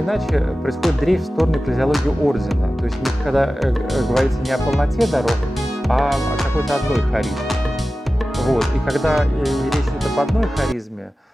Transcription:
0.00 G#3 B3 D#4 F#4, muted fingered electric bass stroke
0.15 B1
0.29 E2, kick
0.84 kick, clap
0.99 cross-stick
1.12 E2
1.39 E2 G#3 B3 D#4 F#4, kick
1.54 cross-stick
1.67 B1
1.95 kick, clap
2.09 E2
2.22 G#3 B3 D#4 F#4, muted fingered electric bass stroke
2.37 B1
2.51 E2, kick
2.79 kick
2.93 clap
3.06 kick, clap
3.20 cross-stick
3.34 C#2
3.61 C#2 G#3 B3 D#4 F#4, kick
3.75 cross-stick, high bongo
3.90 G#1, open hi-hat
4.04 high conga
4.18 kick, clap
4.32 C#2
4.45 G#3 B3 D#4 F#4, muted fingered electric bass stroke, open hi-hat
4.59 G#1 G#4
4.73 C#2, kick
5.01 open hi-hat, high bongo, low conga
5.15 high bongo
5.29 kick, clap, low conga
5.43 cross-stick, low conga
5.56 C#2 G#4, open hi-hat
5.83 C#2 G#3 B3 D#4 F#4, kick
5.98 C#5, cross-stick, high bongo
6.12 G#1, open hi-hat
6.27 high conga
6.40 kick, clap
6.54 C#2
6.67 G#3 B3 D#4 F#4 D#5, muted fingered electric bass stroke, open hi-hat
6.82 G#1 D#5
6.95 C#2, kick
7.23 open hi-hat, low conga
7.37 D#5, clap
7.51 kick, clap
7.65 cross-stick, low conga
7.79 B1, open hi-hat
8.06 B1 A3 C#4 D#4 G#4, kick
8.20 cross-stick, high bongo
8.34 F#1, open hi-hat
8.48 high conga
8.62 kick, clap
8.76 B1
8.89 A3 C#4 D#4 F#4, muted fingered electric bass stroke, open hi-hat
9.04 F#1 G#4
9.18 B1, kick
9.45 open hi-hat, high bongo, low conga
9.59 high bongo
9.73 kick, clap, low conga
9.87 cross-stick, low conga
10.01 B1 G#4, open hi-hat
10.28 B1 A3 C#4 D#4 G#4, kick
10.43 C#5, cross-stick, high bongo
10.56 F#1, open hi-hat

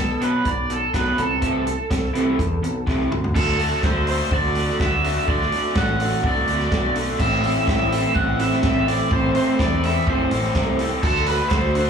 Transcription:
Already playing: B2 F#3 A4
0.22 B2 F#3 B3 D4 B4, closed hi-hat
0.44 B1 B2 F#3, muted overdriven electric guitar stroke, kick, closed hi-hat
0.48 D5
0.69 B2 F#3 A4, muted overdriven electric guitar stroke, closed hi-hat
0.94 B1 B2 F#3 B3 D4 B4, kick, snare, closed hi-hat
1.17 C2 C3 E3 A3 A4, muted overdriven electric guitar stroke, closed hi-hat
1.42 C3 E3 A3 E4, kick, closed hi-hat
1.66 C3 E3, muted overdriven electric guitar stroke, closed hi-hat
1.90 C2 C3 E3, muted overdriven electric guitar stroke, kick, snare, closed hi-hat
2.14 C2 C3 E3 A3 E4, closed hi-hat
2.38 E2 C3 E3, muted overdriven electric guitar stroke, kick, closed hi-hat
2.62 B1 C3 E3, muted overdriven electric guitar stroke, closed hi-hat
2.87 C2 C3 E3 A3 E4, kick, snare
3.11 D2 C3 E3, muted overdriven electric guitar stroke, mid tom
3.24 floor tom
3.35 D2 D3 F#3 A3 D4 F#4 A4 D5 A5, kick, crash
3.48 snare
3.58 D3 F#3 A3 D4 F#4 A4, open hi-hat
3.82 D2 D3 F#3 A3 D4 F#4 A4 C5, kick, snare
3.86 C6
4.06 D3 F#3 A3 D4 F#4 A4 C5 C6, open hi-hat
4.30 D2 D3 F#3 A3 D4 F#4 A4 D5, kick
4.35 D6
4.55 D3 F#3 A3 D4 F#4 A4, open hi-hat
4.69 snare
4.79 D2 D3 F#3 A3 D4 F#4 A4 E5, kick, snare
4.85 E6
5.04 D3 F#3 A3 D4 F#4 A4, open hi-hat
5.27 D2 D3 F#3 A3 D4 F#4 A4 D5 D6, kick
5.41 snare
5.51 D3 F#3 A3 D4 F#4 A4, open hi-hat
5.76 A1 D3 F#3 A3 D4 F#4 A4 F#5 F#6, kick, snare
5.99 D3 F#3 A3 D4 F#4 A4, open hi-hat
6.23 C2 D3 F#3 A3 D4 F#4 A4 D5 D6, kick
6.47 D2 D3 F#3 A3 D4 F#4 A4, open hi-hat
6.60 snare
6.71 B1 D3 F#3 A3 D4 F#4 A4, kick, snare
6.95 D3 F#3 A3 D4 F#4 A4, open hi-hat
7.19 A1 A2 E3 A3 C4 E4 A4 C5 E5 C6 E6, kick, crash
7.32 snare
7.44 A2 E3 A3 C4 E4 A4, open hi-hat
7.67 A1 A2 E3 A3 C4 E4 A4 E5 E6, kick, snare
7.91 A2 E3 A3 C4 E4 A4, open hi-hat
8.14 A1 A2 E3 A3 C4 E4 A4 F#5 F#6, kick
8.39 A2 E3 A3 C4 E4 A4 E5 E6, open hi-hat
8.52 snare
8.62 A1 A2 E3 A3 C4 E4 A4, kick, snare
8.86 A2 E3 A3 C4 E4 A4 D5 D6, open hi-hat
9.10 A1 A2 E3 A3 C4 E4 A4 C5 D5 C6, kick
9.35 A2 E3 A3 C4 E4 A4 C5 C6, open hi-hat
9.58 E2 A2 E3 A3 C4 E4 A4 D5 D6, kick, snare
9.83 A2 E3 A3 C4 E4 A4 E5 E6, open hi-hat
10.06 F#1 A2 E3 A3 C4 E4 A4 C5 C6, kick
10.30 A1 A2 E3 A3 C4 E4 A4, open hi-hat
10.44 snare
10.54 C2 A2 E3 A3 C4 E4 A4, kick, snare
10.78 A2 E3 A3 C4 E4 A4, open hi-hat
11.02 D2 D3 A3 D4 F#4 A4 F#5 A5 D6, kick, crash
11.16 snare
11.26 D3 A3 D4 F#4 A4 B4 B5, open hi-hat
11.49 D2 D3 A3 D4 F#4 A4 C5 C6, kick, snare, clap
11.74 D3 A3 D4 F#4 A4, open hi-hat

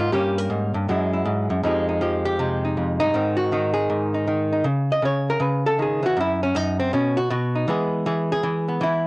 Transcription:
Already playing: D#3 A#3 D#4
0.00 G#2 F4
0.12 G2 G3 A#3 C#4 G4
0.38 A#4
0.50 G#2
0.74 G2
0.89 F#2 F#3 G#3 E4
1.13 E4
1.26 G#2
1.50 F#2
1.64 F2 F3 G#3 D#4 G4
1.89 D#4
2.01 F3 G4
2.25 G4
2.39 C3 G#3
2.65 D#4
2.77 F2
3.00 G2 D#4
3.14 G#2 D#3 C4
3.37 F#4
3.52 D#3 D#4
3.74 G#4
3.90 G#2
4.14 D#4
4.27 D#3
4.52 D#4
4.64 C#3
4.92 D#5
5.02 C#3 C#5
5.30 A#4
5.40 C#3 B4
5.66 A4
5.79 D#3 G#4
6.03 E3 F#4
6.17 F#2 E4
6.43 C#4
6.55 F#2 D#4
6.80 C4
6.93 B2 C#4
7.17 F#4
7.30 B2 F#4
7.55 D#4
7.68 E3 G#3 B3 G#4
8.06 E3 G#4
8.32 G#4
8.43 E3
8.68 B3
8.81 E3 E4

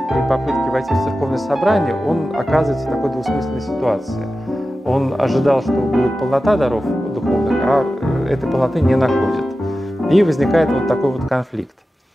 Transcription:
0.09 C2 A#4 E5 G5
0.48 A#3 C4 E4 E5 G5 A#5
0.88 G1 G2 E5 A5
1.29 A#3 C4 E4
1.55 G#5
1.68 G2 B4 D5 G5
2.08 G3 B3 F4
2.34 F5
2.47 C2 G4 A#4 E5
2.86 A#3 C4 E4 A#4 E5 G5
3.26 D2 A4 C5 F#5
3.67 F#3 C4 D4
4.07 A1
4.47 F#3 C4 D4
4.86 G2
5.25 G3 B3 F4
5.29 F3 B3 D4
5.65 D2 G3 B3 D4 G4
5.93 B3 F4 G4 B4
6.04 G3 B3 F4
6.44 D2 D3
6.83 F3 G3 B3 D4 F4
7.22 D2 G4
7.26 G3 B3 D4
7.50 B3 F4 G4 B4
7.62 G3 B3 F4
8.02 C2 E3
8.41 A#3 C4 E4
8.46 F3 F4
8.81 G1 G3 C4 G4
8.85 E4
9.08 C4 E4 G4 C5
9.20 A#3 C4 E4
9.59 G2
9.99 G3 B3 F4
10.03 F3 D4
10.40 D2
10.44 G3 B3 D4 G4
10.68 B3 F4 G4 B4
10.80 G3 B3 F4
11.18 C2

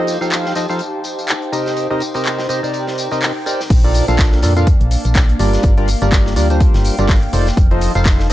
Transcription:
Already playing: F3 D#4 F4 G4 A4 C5 D#5 F5 G5
0.01 A5
0.07 closed hi-hat, tambourine
0.21 F3 D#4 F4 A4 C5 F5, tambourine
0.31 clap, closed hi-hat, tambourine
0.46 snare
0.55 F3 D#4 F4 A4 C5 D#5, snare, closed hi-hat, tambourine
0.69 F3 D#4 F4 A4 C5 F5, tambourine
0.70 tambourine
0.79 closed hi-hat, tambourine
1.04 closed hi-hat, tambourine
1.18 tambourine
1.28 clap, closed hi-hat, tambourine
1.42 closed hi-hat
1.52 C3 D#4 G4 A#4 C5 D#5, closed hi-hat, tambourine
1.66 snare, tambourine
1.77 closed hi-hat, tambourine
1.90 C3 D#4 G4 A#4 C5 D#5
2.00 closed hi-hat, tambourine
2.14 C3 D#4 G4 A#4 C5 D#5 G5, tambourine
2.25 A#5, clap, closed hi-hat, tambourine
2.39 snare
2.49 C3 D#4 G4 A#4 C5 D#5, closed hi-hat, tambourine
2.63 C3 D#4 G4 A#4 C5 D5, tambourine
2.73 closed hi-hat, tambourine
2.87 snare
2.98 closed hi-hat, tambourine
3.11 C3 D#4 G4 A#4 C5 D#5, tambourine
3.22 clap, open hi-hat, tambourine
3.46 D#4 G4 A#4 C5 D5, closed hi-hat, tambourine
3.60 snare, tambourine
3.70 A#1 D4, kick, closed hi-hat, crash, tambourine
3.82 A#2 A#3 D4 F4 A4 A#4 D5 F5, closed hi-hat
3.94 closed hi-hat, open hi-hat, tambourine
4.08 A#1 A#2 D4 F4 A4 A#4 F5, closed hi-hat, tambourine
4.18 kick, snare, clap, closed hi-hat, tambourine
4.32 snare
4.41 F2 A#2 D4 F4 A4 A#4 D5 A5, snare, closed hi-hat, open hi-hat, tambourine
4.57 A#2 D4 F4 A4 A#4 F5, closed hi-hat, tambourine
4.67 kick, closed hi-hat, tambourine
4.81 A#1, closed hi-hat
4.91 closed hi-hat, open hi-hat, tambourine
5.05 A#1, closed hi-hat, tambourine
5.15 kick, snare, clap, closed hi-hat, tambourine
5.29 closed hi-hat
5.39 G1 G3 D4 F4 G4 A#4 D5, closed hi-hat, open hi-hat, tambourine
5.53 snare, closed hi-hat, tambourine
5.63 G1, kick, closed hi-hat, tambourine
5.78 G3 D4 F4 G4 A#4 D5, closed hi-hat
5.88 G5, closed hi-hat, open hi-hat, tambourine
6.02 G1 G3 D4 F4 G4 A#4 D5, closed hi-hat, tambourine
6.12 kick, snare, clap, closed hi-hat, tambourine
6.26 snare
6.36 D2 G3 D4 F4 G4 A#4 D5, closed hi-hat, open hi-hat, tambourine
6.50 G3 D4 F4 G4 A#4 C5, closed hi-hat, tambourine
6.60 kick, closed hi-hat, tambourine
6.74 G1, snare, closed hi-hat
6.85 closed hi-hat, open hi-hat, tambourine
6.98 G1 G3 D4 F4 G4 A#4 D5, closed hi-hat, tambourine
7.09 kick, snare, clap, closed hi-hat, open hi-hat, tambourine
7.23 closed hi-hat
7.33 F1 F3 D#4 F4 A4 C5 D5, closed hi-hat, open hi-hat, tambourine
7.38 C5
7.47 snare, closed hi-hat, tambourine
7.57 F1, kick, closed hi-hat, tambourine
7.67 F3 D#4 F4 A4 C5 D#5 A5, closed hi-hat
7.81 closed hi-hat, open hi-hat, tambourine
7.95 F1 F3 D#4 F4 A4 C5 F5, closed hi-hat, tambourine
8.06 kick, snare, clap, closed hi-hat
8.20 snare

